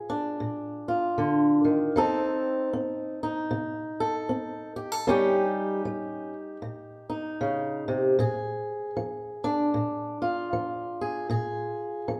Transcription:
0.00 0.32 F3 medium
0.00 0.88 F4 medium
0.00 1.91 G#4 medium
0.10 1.91 D4 medium
0.40 1.11 A#2 medium
0.88 1.92 F4 medium
1.18 1.64 D3 medium
1.65 1.95 D#3 medium
1.96 2.67 F3 medium
1.96 2.72 C4 medium
1.96 3.23 D#4 medium
1.96 3.99 A4 medium
2.73 3.45 C4 medium
3.23 5.04 D#4 medium
3.51 4.22 C3 medium
4.00 4.76 A4 medium
4.29 5.00 C4 medium
4.76 4.92 G4 medium
4.92 5.06 A4 soft
5.07 5.78 D#3 medium
5.07 5.84 G3 medium
5.07 6.33 C#4 medium
5.07 7.08 D#4 medium
5.07 8.19 G4 medium
5.85 6.56 G3 medium
6.62 7.34 A#2 medium
7.10 8.14 D#4 medium
7.41 7.88 C#3 medium
7.88 8.18 C3 medium
8.19 8.90 A#2 medium
8.19 11.00 G#4 medium
8.97 9.68 F3 medium
9.44 11.26 D4 medium
9.74 10.46 A#2 medium
10.22 12.20 F4 medium
10.53 11.24 F3 medium
11.01 11.27 G#4 medium
11.30 12.01 A#2 medium
11.30 12.20 G#4 medium
12.08 12.20 F3 medium

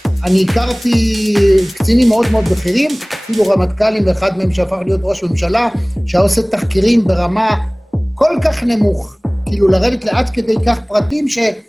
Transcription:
0.05 kick loud
0.05 closed hi-hat medium
0.05 ride medium
0.05 shaker medium
0.16 shaker soft
0.27 open hi-hat loud
0.27 ride medium
0.38 closed hi-hat medium
0.38 shaker medium
0.49 kick loud
0.49 clap loud
0.49 closed hi-hat medium
0.49 ride medium
0.49 shaker medium
0.60 shaker soft
0.71 open hi-hat medium
0.71 ride medium
0.82 closed hi-hat medium
0.82 shaker medium
0.93 kick loud
0.93 closed hi-hat medium
0.93 ride medium
0.93 shaker medium
1.04 shaker soft
1.14 open hi-hat loud
1.14 ride medium
1.26 closed hi-hat medium
1.26 shaker medium
1.36 kick loud
1.36 clap loud
1.36 closed hi-hat medium
1.36 ride medium
1.36 shaker medium
1.48 shaker soft
1.58 open hi-hat medium
1.58 ride medium
1.69 closed hi-hat medium
1.69 shaker medium
1.80 kick loud
1.80 closed hi-hat medium
1.80 ride medium
1.80 shaker medium
1.91 shaker soft
2.02 open hi-hat loud
2.02 ride medium
2.13 closed hi-hat medium
2.13 shaker medium
2.24 kick loud
2.24 clap loud
2.24 closed hi-hat medium
2.24 ride medium
2.24 shaker medium
2.35 shaker soft
2.46 kick medium
2.46 open hi-hat medium
2.46 ride medium
2.57 closed hi-hat medium
2.57 shaker medium
2.68 closed hi-hat medium
2.68 ride medium
2.68 shaker medium
2.79 shaker soft
2.90 open hi-hat loud
2.90 ride medium
3.01 clap soft
3.01 closed hi-hat medium
3.01 shaker medium
3.11 clap loud
3.11 closed hi-hat medium
3.11 ride medium
3.11 shaker medium
3.23 shaker soft
3.33 open hi-hat medium
3.33 ride medium
3.45 closed hi-hat medium
3.45 shaker medium
3.55 kick loud
3.55 closed hi-hat medium
3.77 closed hi-hat medium
3.89 closed hi-hat medium
3.99 kick loud
3.99 clap loud
4.21 closed hi-hat medium
4.32 closed hi-hat medium
4.43 kick loud
4.43 closed hi-hat medium
4.65 closed hi-hat medium
4.76 closed hi-hat medium
4.87 kick loud
4.87 clap loud
4.87 closed hi-hat medium
5.09 closed hi-hat medium
5.20 closed hi-hat medium
5.31 kick loud
5.31 closed hi-hat medium
5.52 closed hi-hat medium
5.64 closed hi-hat medium
5.74 kick loud
5.74 clap loud
5.74 closed hi-hat medium
5.96 kick medium
5.96 closed hi-hat medium
6.08 closed hi-hat medium
6.18 kick loud
6.18 closed hi-hat medium
6.40 closed hi-hat medium
6.51 clap soft
6.51 closed hi-hat medium
6.62 kick loud
6.62 clap loud
6.84 closed hi-hat loud
6.95 closed hi-hat medium
7.06 kick loud
7.06 closed hi-hat medium
7.28 closed hi-hat medium
7.39 closed hi-hat medium
7.50 kick loud
7.50 clap loud
7.50 closed hi-hat medium
7.71 closed hi-hat medium
7.83 closed hi-hat medium
7.93 kick loud
7.93 closed hi-hat medium
8.15 closed hi-hat medium
8.27 closed hi-hat medium
8.37 kick loud
8.37 clap loud
8.37 closed hi-hat medium
8.59 closed hi-hat loud
8.70 closed hi-hat medium
8.81 kick loud
8.81 closed hi-hat medium
9.03 closed hi-hat medium
9.14 closed hi-hat medium
9.25 kick loud
9.25 clap loud
9.25 closed hi-hat medium
9.47 kick medium
9.47 closed hi-hat medium
9.58 closed hi-hat medium
9.68 kick loud
9.68 closed hi-hat medium
9.90 closed hi-hat medium
10.02 clap soft
10.02 closed hi-hat medium
10.12 kick loud
10.12 clap loud
10.12 closed hi-hat medium
10.34 closed hi-hat medium
10.45 closed hi-hat medium
10.56 kick loud
10.56 closed hi-hat medium
10.78 closed hi-hat medium
10.89 closed hi-hat medium
11.00 kick loud
11.00 clap loud
11.00 closed hi-hat medium

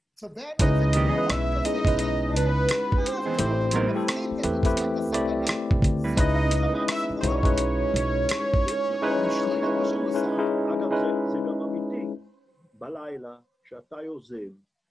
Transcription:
0.59 1.07 C#2 loud
0.59 1.11 G#3 medium
0.59 1.11 C#4 medium
0.59 1.11 D#4 medium
0.59 1.12 E4 medium
0.59 1.12 B4 loud
0.59 1.32 D#5 loud
0.59 kick loud
0.59 closed hi-hat medium
0.93 1.08 D#3 medium
0.93 1.09 A#3 medium
0.93 1.10 D4 medium
0.93 1.10 G4 medium
0.93 closed hi-hat medium
1.08 1.27 E3 medium
1.08 1.28 B3 medium
1.08 1.28 D#4 medium
1.08 1.28 G#4 medium
1.16 1.61 G#3 medium
1.16 1.62 B3 medium
1.16 1.61 C#4 medium
1.16 1.62 E4 medium
1.16 1.62 B4 medium
1.30 1.59 B1 medium
1.30 1.65 E5 loud
1.30 cross-stick loud
1.30 closed hi-hat medium
1.65 1.84 G#3 medium
1.65 1.85 C#4 medium
1.65 1.85 D#4 medium
1.65 1.85 E4 medium
1.65 1.85 G#4 medium
1.65 2.31 D#5 loud
1.65 closed hi-hat medium
1.85 2.35 B1 medium
1.85 3.12 G#3 medium
1.85 3.13 C#4 medium
1.85 3.13 D#4 medium
1.85 3.13 E4 medium
1.85 3.13 B4 medium
1.85 kick medium
1.85 closed hi-hat soft
1.99 closed hi-hat medium
2.35 2.64 C#2 medium
2.35 3.09 B4 loud
2.35 closed hi-hat medium
2.69 cross-stick loud
2.69 closed hi-hat medium
2.92 kick medium
3.06 4.45 C5 medium
3.06 closed hi-hat medium
3.26 3.37 E3 medium
3.26 3.37 B3 medium
3.26 3.37 D#4 medium
3.26 3.36 G#4 medium
3.38 3.86 A1 medium
3.38 3.90 A3 medium
3.38 3.90 C4 medium
3.38 3.90 E4 medium
3.38 3.91 G4 medium
3.38 3.91 C5 loud
3.38 closed hi-hat medium
3.71 3.87 F#3 medium
3.71 3.88 B3 medium
3.71 closed hi-hat medium
3.75 3.88 D#4 medium
3.75 3.89 A#4 medium
3.87 4.06 G3 medium
3.87 4.07 C4 medium
3.87 4.07 E4 medium
3.87 4.07 B4 medium
3.95 4.40 A3 medium
3.95 4.40 C4 medium
3.95 4.40 E4 medium
3.95 4.41 G4 medium
3.95 4.41 A4 medium
4.08 cross-stick loud
4.08 closed hi-hat medium
4.31 muted upright bass stroke soft
4.43 5.13 E2 medium
4.43 4.63 A3 medium
4.43 4.63 C4 medium
4.43 4.63 E4 medium
4.43 4.63 G4 medium
4.43 4.64 B4 medium
4.43 closed hi-hat medium
4.63 5.10 A3 medium
4.63 5.10 C4 medium
4.63 5.10 E4 medium
4.63 5.11 G4 medium
4.63 5.11 B4 medium
4.63 kick medium
4.63 closed hi-hat soft
4.77 closed hi-hat medium
5.13 5.42 C2 medium
5.13 6.11 A3 medium
5.13 6.12 C4 medium
5.13 6.12 E4 medium
5.13 6.12 G4 medium
5.13 6.12 D5 loud
5.13 closed hi-hat medium
5.47 cross-stick loud
5.47 closed hi-hat medium
5.71 5.83 B1 medium
5.71 kick medium
5.82 6.12 D2 medium
5.82 kick medium
5.82 closed hi-hat medium
6.04 6.16 G3 medium
6.04 6.16 C4 medium
6.04 6.16 E4 medium
6.04 6.15 B4 medium
6.16 6.65 C#2 medium
6.16 6.68 G#3 medium
6.16 6.69 C#4 medium
6.16 6.69 D#4 medium
6.16 6.69 E4 loud
6.16 6.69 B4 loud
6.16 6.85 D#5 loud
6.16 kick loud
6.16 closed hi-hat medium
6.51 closed hi-hat medium
6.73 7.19 G#3 medium
6.73 7.19 C#4 medium
6.73 7.20 D#4 medium
6.73 7.20 E4 medium
6.73 7.20 B4 medium
6.88 7.04 E5 loud
6.88 cross-stick medium
6.88 closed hi-hat medium
7.10 muted upright bass stroke soft
7.21 7.82 B1 medium
7.21 7.42 G#3 medium
7.21 7.43 C#4 medium
7.21 7.43 D#4 medium
7.21 7.43 E4 medium
7.21 7.43 F#4 medium
7.21 7.29 C5 medium
7.21 closed hi-hat medium
7.27 11.33 C#5 loud
7.43 8.74 G#3 medium
7.43 8.74 C#4 medium
7.43 8.74 D#4 medium
7.43 8.75 E4 medium
7.43 8.75 B4 medium
7.43 kick medium
7.43 closed hi-hat soft
7.58 closed hi-hat medium
7.94 8.24 B1 medium
7.94 closed hi-hat medium
8.29 cross-stick loud
8.29 closed hi-hat medium
8.54 kick medium
8.68 closed hi-hat medium
9.02 9.57 G#3 loud
9.02 9.57 C#4 loud
9.02 9.57 D#4 loud
9.02 9.57 E4 loud
9.02 9.57 B4 loud
9.62 10.11 G#3 medium
9.62 10.11 C#4 medium
9.62 10.11 D#4 medium
9.62 10.12 E4 medium
9.62 10.12 B4 medium
10.14 10.36 G#3 medium
10.14 10.36 C#4 medium
10.14 10.36 D#4 medium
10.14 10.37 E4 medium
10.14 10.37 B4 medium
10.38 10.88 G#3 medium
10.38 10.88 C#4 medium
10.38 10.88 D#4 medium
10.38 10.89 E4 medium
10.38 10.89 G#4 medium
10.91 12.04 G#3 medium
10.91 12.04 C#4 medium
10.91 12.04 D#4 medium
10.91 12.05 E4 medium
10.91 12.05 B4 medium

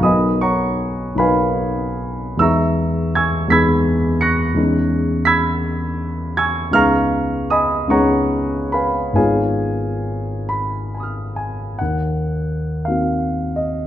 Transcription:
0.00 1.13 B1 soft
0.00 1.14 F#3 soft
0.00 1.14 B3 soft
0.00 1.15 D#4 soft
0.00 0.40 D#5 medium
0.00 0.40 G#5 medium
0.00 0.40 B5 medium
0.00 0.42 D#6 medium
0.04 1.15 A#4 soft
0.41 1.15 C#5 soft
0.41 1.15 F#5 soft
0.41 1.15 A#5 soft
0.41 1.18 C#6 medium
1.15 2.36 B1 soft
1.15 2.37 F#3 soft
1.15 2.37 B3 soft
1.15 2.38 D#4 soft
1.15 2.38 A#4 soft
1.15 2.38 B4 medium
1.15 2.38 F5 medium
1.15 2.41 B5 medium
1.19 2.38 G#5 medium
2.37 3.46 E2 soft
2.37 3.47 G#3 soft
2.37 3.47 B3 soft
2.37 3.48 D#4 soft
2.37 3.12 C#6 medium
2.37 3.15 E6 medium
2.41 3.49 G#4 soft
2.41 3.13 E5 medium
2.41 3.13 A#5 medium
3.15 3.50 G#5 medium
3.15 3.50 C#6 medium
3.15 3.50 E6 medium
3.15 3.50 G#6 medium
3.48 4.52 E2 soft
3.48 4.53 G#3 soft
3.48 4.53 B3 soft
3.48 4.54 D#4 soft
3.48 4.19 E6 medium
3.48 4.22 B6 medium
3.52 4.55 G#4 soft
3.52 4.19 B5 medium
3.52 4.19 G#6 medium
4.21 5.24 C#6 medium
4.21 5.23 F#6 medium
4.21 5.23 A#6 medium
4.21 5.27 C#7 medium
4.55 6.70 E2 soft
4.55 6.70 G#3 soft
4.55 6.70 C#4 soft
4.55 6.71 D#4 soft
4.55 6.71 G#4 soft
5.25 6.34 B5 medium
5.25 6.34 E6 medium
5.25 6.34 G#6 medium
5.25 6.37 B6 medium
6.37 6.73 G#5 medium
6.37 6.72 C#6 medium
6.37 6.72 E6 medium
6.37 6.75 G#6 medium
6.71 7.86 C#2 soft
6.71 7.87 G#3 soft
6.71 7.87 B3 soft
6.71 7.87 D#4 soft
6.71 7.47 F5 medium
6.71 7.50 F6 medium
6.75 7.88 G#4 soft
6.75 7.47 A#5 medium
6.75 7.47 C#6 medium
7.50 7.89 D#5 medium
7.50 7.89 G#5 medium
7.50 7.89 B5 medium
7.50 7.91 D#6 medium
7.88 9.11 C#2 soft
7.88 9.12 G#3 soft
7.88 9.12 B3 soft
7.88 9.12 D#4 soft
7.88 9.13 G#4 soft
7.88 8.69 C#5 medium
7.88 8.69 F#5 medium
7.88 8.69 A#5 medium
7.88 8.73 C#6 medium
8.72 9.14 B4 soft
8.72 9.14 F5 soft
8.72 9.14 G#5 soft
8.72 9.16 B5 medium
9.13 11.74 G#1 soft
9.13 11.74 G#3 soft
9.13 11.75 B3 soft
9.13 11.75 D#4 soft
9.13 11.76 F4 soft
9.13 11.35 G#4 soft
9.13 11.34 C#5 soft
9.13 11.34 F5 medium
9.13 10.93 G#5 medium
10.49 10.96 B5 medium
10.95 11.35 G#5 soft
10.95 11.77 B5 soft
11.00 11.79 D#6 soft
11.00 11.80 F6 soft
11.36 11.79 G#5 medium
11.79 12.84 D#2 soft
11.79 12.86 F#5 medium
12.85 13.86 A#3 soft
12.85 13.86 C4 soft
12.85 13.86 D#4 soft
12.85 13.86 F#4 soft
12.85 13.56 F5 medium
13.56 13.86 D#5 soft

